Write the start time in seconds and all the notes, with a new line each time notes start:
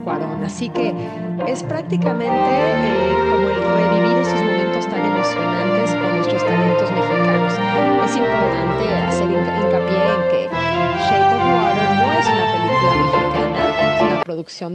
Already playing: A#1
0.10 A3 D4 F4 A#4
0.32 F1 G3
0.54 F3
0.66 D#3
0.75 F3 D4 F4 A#4
0.97 A1 A3
1.19 F3
1.40 D#3 D#4 F4 C5
1.61 A#1 D3
1.84 F3
2.04 D4 A#4 D5
2.26 D#2 G3 D#4 G4 C5
2.48 C4
2.59 F4 A4
2.70 A#3
2.91 E2 A3 G4 A#4 C5
3.36 G3
3.58 F2 F3 F4 A#4 D5
4.26 F4 A4 C5
4.39 G3
4.49 A3
4.62 A#3
4.72 A3
4.84 G3
4.94 A#1 F3 D4 A#4 F5
5.17 A#3 F4 D5
5.38 A3 D4 A#4 F5
5.60 G3 F4 D5
5.82 F3 D4 A#4 F5
5.94 D#3
6.03 F3 F4 D5
6.24 A1 A3 D#4 C5 F5
6.46 F3 F4 A4 D#5
6.68 D#3 D#4 C5 F5
6.90 A#1 D3 D4 A#4 F5
7.11 F3 F4 D5
7.33 D4 A#4 F5
7.55 G3 A#3 A#4 G5
7.76 C4 D4 G4 D5
7.98 A#3 A#4 G5
8.20 C2 A3 G4 A#4 E5
8.43 F3 E4 G4 C5
8.66 G3 G4 A#4 E5
8.89 F2 F3 C4 A4 F5
9.12 F4 C5
9.36 C4 A4 F5
9.59 A4 C5
9.82 A4 D5 F5
10.05 C5
10.52 E1 E2 E3 E4 E5
10.73 F1 F2 F3 F4 F5
10.96 G1 G2 G3 G4 G5
11.39 F1 F2 F3 F4 F5
11.62 G1 G2 G3 G4 G5
12.05 A#1 A#2 A#3 A#4 A#5
12.26 A1 A2 A3 A4 A5
12.69 C2 C3 C4 C5 C6
12.91 D2 A3 D4 F4 A4
13.13 D2 A3 D4 F4 A4 C5
13.35 D2 A3 D4 F4 A4 D5
13.57 D2 A3 D4 F4 A4 E5
13.78 D2 A3 D4 F4 A4
14.00 D2 A3 D4 F4 A4 D5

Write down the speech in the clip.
Cuarón. Así que es prácticamente eh, como el revivir estos momentos tan emocionantes con nuestros talentos mexicanos. Es importante hacer hincapié en que Shape of Water no es una película mexicana, es una producción